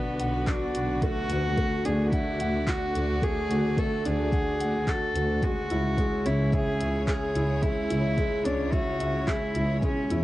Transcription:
Already playing: D3 B3 D4 F#4 B4 F#5
0.19 B1 F#5, closed hi-hat
0.47 D4 F#4, kick, clap, closed hi-hat
0.75 B1 F#4, closed hi-hat
1.02 A3 F#4, kick, closed hi-hat
1.29 D2 F#4, closed hi-hat
1.53 A3, kick
1.58 A3, closed hi-hat
1.85 D2 D4 G#4, closed hi-hat
2.12 E4 D5 F#5, kick, closed hi-hat
2.39 D2 F#5, closed hi-hat
2.67 F#4, kick, clap, closed hi-hat
2.94 D2 F#4, closed hi-hat
3.22 A3 G#4, kick, closed hi-hat
3.49 D2 F#4, closed hi-hat
3.77 A3 A4, kick, closed hi-hat
4.05 D2 D4 G#4, closed hi-hat
4.32 F#5, kick, closed hi-hat
4.60 D2 F#5, closed hi-hat
4.87 F#4 A4, kick, clap, closed hi-hat
5.14 D2 F#4, closed hi-hat
5.41 C#3 G#3 F#4, kick, closed hi-hat
5.55 G#3
5.64 E4
5.69 C#2 E4, closed hi-hat
5.97 G#3, kick, closed hi-hat
6.12 C#5
6.25 C#2 C#4 E4, closed hi-hat
6.52 G#4 E5, kick, closed hi-hat
6.80 C#2 E5, closed hi-hat
7.07 G#4, kick, clap, closed hi-hat
7.35 C#2 E4, closed hi-hat
7.62 G#3 E4, kick, closed hi-hat
7.90 C#2 E4, closed hi-hat
8.18 G#3, kick, closed hi-hat
8.45 C#2 C#4 D4, closed hi-hat
8.72 F#4 E5, kick, closed hi-hat
9.00 C#2 E5, closed hi-hat
9.27 E4 G#4, kick, clap, closed hi-hat
9.55 C#2 E4, closed hi-hat
9.82 B2 G#3 C#4, kick, closed hi-hat
10.09 E2 E4, closed hi-hat

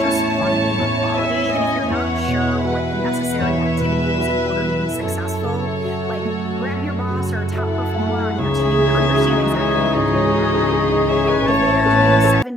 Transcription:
Already playing: A1 E2 A2 E4 C#5 E5
0.02 C#4 A5
0.41 A1 C#5
0.79 E2
1.16 E4 E5 G#5
1.54 C#4 D#5
1.89 E2 E4 B4 C#5 F#5
2.27 B2
2.65 F#4 B4 E5
3.03 B3 F#5
3.40 E2 C#5 E5
3.80 B2 B4
4.18 F#4 E5
4.59 B3
5.01 F#2 A4 C#5
5.42 C#3
5.84 F#4 E5
6.25 A3
6.67 F#2
7.10 C#3 F#4
7.55 E4 F#4 A4 E5 F#5
7.98 A3
8.37 C#2 C#3 E3 C#4 D#4 G#4 C#5 E5
8.59 C#5
8.78 G#4
8.97 A4
9.17 F#4 G#4
9.37 D#5
9.56 E3 G#4 C#5 E5
9.75 D#5
9.94 G#2 G#4 D#5
10.15 C#5
10.34 F#4 G#4
10.54 A4
10.72 G#4
10.92 D#5
11.09 G#4 C#5 E5
11.27 B4 D#5 G#5
11.45 A1 A2 E3 C#4 E4 C#5 A5
11.66 E5
11.86 A4 B4
12.05 B4
12.24 A4 C#5

